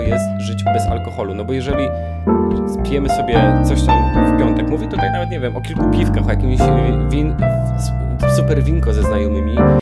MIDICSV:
0, 0, Header, 1, 3, 480
1, 0, Start_track
1, 0, Tempo, 816327
1, 29, Time_signature, 4, 2, 24, 8
1, 5760, End_track
2, 0, Start_track
2, 0, Title_t, "Grand piano"
2, 0, Program_c, 0, 0
2, 0, Control_c, 0, 64, 127
2, 36, Control_c, 0, 64, 0
2, 68, Note_on_c, 0, 76, 72
2, 135, Control_c, 0, 64, 127
2, 383, Note_off_c, 0, 76, 0
2, 391, Note_on_c, 0, 77, 77
2, 1016, Note_on_c, 0, 74, 69
2, 1028, Note_off_c, 0, 77, 0
2, 1333, Note_on_c, 0, 55, 53
2, 1335, Note_on_c, 0, 58, 51
2, 1336, Note_on_c, 0, 65, 53
2, 1345, Note_on_c, 0, 69, 58
2, 1818, Note_on_c, 0, 77, 75
2, 1831, Note_off_c, 0, 74, 0
2, 1928, Note_off_c, 0, 55, 0
2, 1929, Note_off_c, 0, 58, 0
2, 1930, Note_off_c, 0, 65, 0
2, 1934, Note_off_c, 0, 69, 0
2, 1959, Control_c, 0, 64, 0
2, 1964, Note_on_c, 0, 62, 55
2, 1966, Note_off_c, 0, 77, 0
2, 1968, Note_on_c, 0, 58, 51
2, 1972, Note_on_c, 0, 60, 52
2, 1973, Note_on_c, 0, 79, 86
2, 1977, Note_on_c, 0, 63, 60
2, 2070, Control_c, 0, 64, 127
2, 2248, Note_off_c, 0, 62, 0
2, 2250, Note_off_c, 0, 58, 0
2, 2252, Note_off_c, 0, 60, 0
2, 2254, Note_off_c, 0, 63, 0
2, 2263, Note_off_c, 0, 79, 0
2, 2287, Note_on_c, 0, 81, 99
2, 2440, Note_on_c, 0, 62, 58
2, 2444, Note_on_c, 0, 58, 57
2, 2444, Note_on_c, 0, 60, 54
2, 2450, Note_on_c, 0, 63, 66
2, 2725, Note_off_c, 0, 62, 0
2, 2727, Note_off_c, 0, 58, 0
2, 2727, Note_off_c, 0, 60, 0
2, 2730, Note_off_c, 0, 63, 0
2, 2915, Control_c, 0, 64, 0
2, 2931, Note_on_c, 0, 79, 81
2, 2933, Note_off_c, 0, 81, 0
2, 3029, Control_c, 0, 64, 127
2, 3397, Note_on_c, 0, 51, 44
2, 3402, Note_on_c, 0, 57, 44
2, 3404, Note_on_c, 0, 65, 55
2, 3405, Note_on_c, 0, 62, 45
2, 3698, Note_off_c, 0, 79, 0
2, 3871, Note_off_c, 0, 51, 0
2, 3873, Note_off_c, 0, 57, 0
2, 3874, Note_off_c, 0, 65, 0
2, 3874, Control_c, 0, 64, 0
2, 3875, Note_off_c, 0, 62, 0
2, 3879, Note_on_c, 0, 50, 58
2, 3880, Note_on_c, 0, 58, 45
2, 3880, Note_on_c, 0, 60, 50
2, 3880, Note_on_c, 0, 77, 73
2, 3886, Note_on_c, 0, 67, 60
2, 3989, Control_c, 0, 64, 127
2, 4163, Note_off_c, 0, 50, 0
2, 4164, Note_off_c, 0, 58, 0
2, 4164, Note_off_c, 0, 60, 0
2, 4167, Note_off_c, 0, 67, 0
2, 4328, Note_off_c, 0, 77, 0
2, 4363, Note_on_c, 0, 76, 75
2, 4838, Note_on_c, 0, 74, 80
2, 4848, Note_off_c, 0, 76, 0
2, 5316, Note_on_c, 0, 72, 75
2, 5325, Note_off_c, 0, 74, 0
2, 5627, Note_on_c, 0, 74, 76
2, 5638, Note_on_c, 0, 55, 61
2, 5639, Note_on_c, 0, 50, 66
2, 5641, Note_on_c, 0, 58, 58
2, 5644, Note_off_c, 0, 72, 0
2, 5650, Note_on_c, 0, 60, 74
2, 5760, Note_off_c, 0, 50, 0
2, 5760, Note_off_c, 0, 55, 0
2, 5760, Note_off_c, 0, 58, 0
2, 5760, Note_off_c, 0, 60, 0
2, 5760, Note_off_c, 0, 74, 0
2, 5760, End_track
3, 0, Start_track
3, 0, Title_t, "Upright bass"
3, 0, Program_c, 1, 32
3, 30, Note_on_c, 1, 43, 74
3, 497, Note_off_c, 1, 43, 0
3, 514, Note_on_c, 1, 41, 71
3, 979, Note_off_c, 1, 41, 0
3, 994, Note_on_c, 1, 40, 73
3, 1458, Note_off_c, 1, 40, 0
3, 1476, Note_on_c, 1, 38, 75
3, 1634, Note_off_c, 1, 38, 0
3, 1634, Note_on_c, 1, 34, 47
3, 1792, Note_off_c, 1, 34, 0
3, 1797, Note_on_c, 1, 31, 54
3, 1943, Note_off_c, 1, 31, 0
3, 1955, Note_on_c, 1, 36, 79
3, 2417, Note_off_c, 1, 36, 0
3, 2433, Note_on_c, 1, 34, 69
3, 2895, Note_off_c, 1, 34, 0
3, 2914, Note_on_c, 1, 33, 76
3, 3376, Note_off_c, 1, 33, 0
3, 3387, Note_on_c, 1, 31, 82
3, 3851, Note_off_c, 1, 31, 0
3, 3870, Note_on_c, 1, 34, 80
3, 4333, Note_off_c, 1, 34, 0
3, 4343, Note_on_c, 1, 35, 70
3, 4809, Note_off_c, 1, 35, 0
3, 4822, Note_on_c, 1, 36, 78
3, 5289, Note_off_c, 1, 36, 0
3, 5301, Note_on_c, 1, 38, 79
3, 5760, Note_off_c, 1, 38, 0
3, 5760, End_track
0, 0, End_of_file